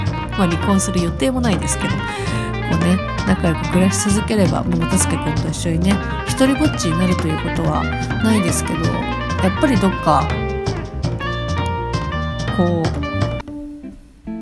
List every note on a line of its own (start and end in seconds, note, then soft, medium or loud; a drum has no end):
0.04 0.23 A#1 loud
0.04 1.14 A#2 medium
0.04 0.60 F3 medium
0.04 0.23 D4 medium
0.04 0.80 F4 medium
0.04 muted clean electric guitar stroke medium
0.04 high conga medium
0.04 shekere loud
0.09 1.15 A#4 medium
0.13 0.23 D#4 medium
0.18 low conga medium
0.23 0.49 A#1 medium
0.23 0.43 D4 medium
0.23 muted clean electric guitar stroke medium
0.32 0.42 F#4 medium
0.32 low conga soft
0.32 shekere soft
0.42 0.98 D4 medium
0.42 0.51 F4 medium
0.51 0.77 F2 medium
0.51 0.61 G4 medium
0.51 high conga medium
0.51 shekere medium
0.61 1.16 F3 medium
0.61 0.69 A#4 medium
0.61 low conga medium
0.69 1.04 D5 medium
0.69 low conga soft
0.80 1.04 A#1 medium
0.80 1.15 F4 medium
0.97 1.15 D4 medium
0.97 high conga medium
0.97 shekere loud
1.06 1.15 D2 medium
1.06 low conga medium
1.06 shekere soft
1.17 1.33 G#1 medium
1.17 2.24 G#2 medium
1.17 1.53 C4 medium
1.26 low conga soft
1.36 1.60 D#2 medium
1.36 1.91 D#4 medium
1.43 high conga medium
1.43 shekere medium
1.53 2.09 C4 medium
1.53 low conga loud
1.62 1.79 C2 medium
1.62 1.71 D#4 medium
1.62 low conga soft
1.72 2.24 G#3 medium
1.72 1.82 G4 medium
1.72 shekere soft
1.82 1.91 A#4 medium
1.89 2.06 G#1 medium
1.89 2.25 D#4 medium
1.89 1.99 C5 loud
1.89 shekere medium
1.98 2.08 A#4 medium
1.98 low conga medium
2.07 2.25 C4 medium
2.07 2.17 G#4 medium
2.07 low conga soft
2.07 shekere soft
2.17 2.26 A1 medium
2.17 2.25 G4 medium
2.26 2.43 A#1 loud
2.26 2.82 A#2 medium
2.26 2.46 D4 medium
2.26 2.52 F4 medium
2.26 high conga medium
2.26 shekere medium
2.36 low conga medium
2.46 2.70 A#1 medium
2.46 2.64 D4 medium
2.54 2.62 G4 medium
2.54 low conga soft
2.54 shekere soft
2.62 3.35 D4 medium
2.62 2.71 G#4 medium
2.72 2.97 F2 medium
2.72 2.81 C5 medium
2.72 high conga medium
2.72 shekere medium
2.81 3.00 A#2 medium
2.81 2.90 D5 medium
2.81 low conga medium
2.90 2.99 D#5 loud
2.90 low conga soft
2.99 3.25 A#1 loud
2.99 3.18 C3 medium
2.99 3.08 D5 medium
3.08 3.17 C5 medium
3.18 3.36 D3 medium
3.18 3.27 A#4 medium
3.18 high conga medium
3.18 shekere loud
3.27 3.36 D2 medium
3.27 3.36 G#4 medium
3.27 low conga medium
3.36 3.53 D#2 loud
3.36 4.45 D#3 medium
3.36 3.74 A#3 medium
3.36 3.45 G4 medium
3.46 3.54 F4 medium
3.46 low conga soft
3.46 shekere soft
3.54 3.78 A#1 medium
3.54 3.63 D#4 medium
3.54 4.10 D#4 medium
3.63 3.72 D4 medium
3.63 high conga medium
3.63 shekere medium
3.72 4.29 A#3 medium
3.72 3.81 D#4 medium
3.72 low conga loud
3.81 3.98 G2 medium
3.81 3.91 F4 medium
3.81 low conga soft
3.90 4.45 G3 medium
3.90 3.98 G4 medium
3.90 shekere soft
3.99 4.08 G#4 medium
4.08 4.26 D#2 medium
4.08 4.17 G4 medium
4.08 shekere loud
4.13 4.45 D#4 medium
4.17 4.23 A#4 medium
4.17 low conga medium
4.29 4.47 A#3 medium
4.29 low conga soft
4.29 shekere soft
4.37 4.45 G2 medium
4.45 4.62 A#1 loud
4.45 5.37 A#2 medium
4.45 4.83 D4 medium
4.45 high conga loud
4.45 low conga soft
4.45 shekere loud
4.55 low conga medium
4.65 4.89 A#1 medium
4.65 5.55 F4 medium
4.72 muted clean electric guitar stroke medium
4.72 low conga soft
4.72 shekere soft
4.82 5.54 D4 medium
4.82 4.91 F4 medium
4.82 low conga soft
4.91 5.16 F2 medium
4.91 5.00 D#4 medium
4.91 high conga medium
4.91 shekere medium
5.00 5.19 D3 medium
5.00 5.09 D4 medium
5.00 low conga loud
5.09 5.17 C4 medium
5.09 shekere soft
5.17 5.44 A#1 medium
5.17 5.37 C3 medium
5.17 5.27 D4 medium
5.26 5.32 A#3 medium
5.26 low conga soft
5.37 5.55 A#2 medium
5.37 high conga medium
5.37 low conga soft
5.37 shekere loud
5.46 5.55 G1 medium
5.46 low conga medium
5.46 shekere soft
5.55 5.72 G#1 loud
5.55 6.63 G#2 medium
5.55 5.92 C4 medium
5.55 low conga soft
5.55 shekere soft
5.65 low conga soft
5.74 5.98 D#2 medium
5.74 6.28 D#4 medium
5.74 low conga soft
5.82 high conga medium
5.82 low conga soft
5.82 shekere medium
5.91 6.48 C4 medium
5.91 6.01 G4 medium
5.91 low conga loud
5.91 shekere soft
6.01 6.18 C2 medium
6.01 6.10 A#3 medium
6.01 shekere soft
6.10 6.63 G#3 medium
6.10 6.19 D#4 medium
6.10 high conga medium
6.19 6.28 G4 medium
6.27 6.45 G#1 loud
6.27 6.64 D#4 medium
6.27 6.37 G#4 medium
6.27 low conga medium
6.27 shekere loud
6.38 6.46 C5 medium
6.46 6.64 C4 medium
6.46 6.55 D#5 medium
6.46 low conga medium
6.46 shekere soft
6.55 6.65 C2 medium
6.55 6.64 G5 loud
6.64 6.82 A#1 loud
6.64 7.73 A#2 medium
6.64 7.00 D4 medium
6.64 6.74 F5 medium
6.64 high conga medium
6.64 shekere medium
6.73 6.83 D#5 medium
6.73 low conga medium
6.83 7.07 A#1 medium
6.83 7.38 F4 medium
6.83 6.91 D5 loud
6.92 7.01 C5 loud
6.92 low conga soft
6.92 shekere soft
7.01 7.56 D4 medium
7.01 7.10 D5 medium
7.09 7.35 F2 medium
7.09 7.19 C5 medium
7.09 high conga medium
7.09 shekere medium
7.19 7.75 F3 medium
7.19 low conga medium
7.28 7.38 G#4 medium
7.28 low conga soft
7.38 7.62 A#1 medium
7.38 7.73 F4 medium
7.38 7.47 A#4 loud
7.48 7.53 D4 medium
7.55 7.73 D4 medium
7.55 high conga medium
7.65 7.73 D2 medium
7.65 low conga medium
7.65 shekere soft
7.74 7.90 D#2 medium
7.74 8.82 D#3 medium
7.74 8.28 G3 medium
7.74 8.11 A#3 medium
7.74 7.93 D#4 medium
7.74 8.86 G4 medium
7.74 7.84 D#5 medium
7.83 7.92 F5 medium
7.83 low conga soft
7.83 shekere soft
7.92 8.17 A#1 medium
7.92 8.47 D#4 medium
7.92 8.02 G5 medium
8.01 high conga medium
8.01 shekere medium
8.10 8.65 A#3 medium
8.10 8.20 G5 loud
8.10 low conga loud
8.20 8.36 G2 medium
8.20 8.29 F5 medium
8.20 low conga soft
8.29 8.82 G3 medium
8.29 8.38 A#4 medium
8.29 shekere soft
8.38 8.48 D5 medium
8.47 8.64 D#2 loud
8.47 8.82 D#4 medium
8.47 8.56 D#5 loud
8.47 high conga loud
8.47 shekere loud
8.56 8.65 G4 medium
8.56 low conga medium
8.65 8.85 A#3 medium
8.65 8.75 A#4 medium
8.65 low conga soft
8.65 shekere soft
8.75 8.83 B1 medium
8.75 8.84 D#5 loud
8.84 9.00 A#1 loud
8.84 9.92 A#2 medium
8.84 9.20 D4 medium
8.84 8.93 D5 medium
8.84 high conga medium
8.84 shekere loud
8.92 9.02 A#4 medium
8.92 low conga medium
9.02 9.27 A#1 medium
9.02 9.56 F4 medium
9.02 9.11 G#4 loud
9.11 9.20 C5 loud
9.11 low conga soft
9.11 shekere soft
9.21 9.73 D4 medium
9.21 9.29 D5 medium
9.30 9.55 F2 medium
9.30 9.39 C5 medium
9.30 high conga medium
9.30 shekere medium
9.38 9.93 F3 medium
9.38 9.47 A#4 loud
9.38 low conga medium
9.47 9.56 D5 medium
9.47 low conga soft
9.57 9.82 A#1 loud
9.57 9.91 F4 medium
9.57 9.66 A#4 loud
9.65 9.75 D4 medium
9.74 9.91 D4 medium
9.74 9.84 F4 medium
9.74 high conga medium
9.74 shekere loud
9.84 9.93 A#1 medium
9.84 9.92 A#4 medium
9.92 10.10 G#1 loud
9.92 11.01 G#2 medium
9.92 10.30 C4 medium
9.92 10.18 C5 loud
10.02 low conga soft
10.02 shekere soft
10.12 10.36 D#2 medium
10.12 10.66 D#4 medium
10.20 10.29 G#4 medium
10.20 high conga medium
10.20 shekere medium
10.30 10.84 C4 medium
10.30 10.81 G4 medium
10.30 low conga loud
10.39 10.56 C2 medium
10.49 11.02 G#3 medium
10.49 shekere soft
10.66 10.83 G#1 loud
10.66 11.02 D#4 medium
10.66 high conga loud
10.66 shekere medium
10.77 low conga medium
10.85 11.01 C4 medium
10.85 low conga soft
10.85 shekere soft
10.93 11.02 C2 medium
11.03 11.20 A#1 loud
11.03 12.11 A#2 medium
11.03 11.57 F3 medium
11.03 11.39 D4 medium
11.03 11.20 F4 medium
11.03 12.12 A#4 medium
11.03 high conga medium
11.03 shekere medium
11.12 low conga medium
11.21 11.46 A#1 medium
11.21 11.76 F4 medium
11.21 11.55 D5 loud
11.30 low conga soft
11.30 shekere soft
11.40 11.94 D4 medium
11.48 11.73 F2 medium
11.48 high conga medium
11.48 shekere medium
11.57 12.13 F3 medium
11.57 11.91 A#4 medium
11.57 low conga medium
11.67 low conga soft
11.77 12.01 A#1 loud
11.77 12.11 F4 medium
11.94 12.11 D4 medium
11.94 12.11 C5 medium
11.94 high conga medium
11.94 shekere loud
12.01 12.12 D2 medium
12.01 low conga medium
12.01 shekere soft
12.12 12.29 D#2 loud
12.12 13.20 D#3 medium
12.12 12.49 A#3 medium
12.12 12.46 D5 medium
12.21 low conga soft
12.21 shekere soft
12.31 12.55 A#1 medium
12.31 12.84 D#4 medium
12.39 high conga medium
12.39 shekere medium
12.48 13.03 A#3 medium
12.48 12.66 D#5 loud
12.48 low conga loud
12.59 12.75 G2 loud
12.66 13.20 G3 medium
12.66 shekere soft
12.85 13.02 D#2 loud
12.85 13.20 D#4 medium
12.85 high conga loud
12.85 shekere loud
12.94 low conga medium
13.03 13.21 A#3 medium
13.03 13.37 D5 medium
13.03 low conga soft
13.03 shekere soft
13.13 13.21 G2 medium
13.20 13.38 A#1 loud
13.20 13.41 A#2 medium
13.20 13.41 D4 medium
13.20 high conga loud
13.20 shekere loud
13.31 low conga medium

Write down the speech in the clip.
まあ離婚する予定もないですけどこうね仲良く暮らし続ければ、まあ、又助君と一緒にね一人ぼっちになるということはないですけどやっぱりどっかこう